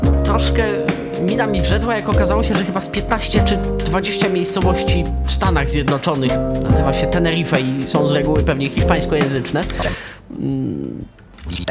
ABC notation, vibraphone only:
X:1
M:4/4
L:1/16
Q:"Swing 16ths" 1/4=72
K:Dblyd
V:1 name="Vibraphone"
z d B4 c2 z2 c z4 z | z B G4 c2 z2 B z4 z | z c A4 c2 z2 c z4 z |]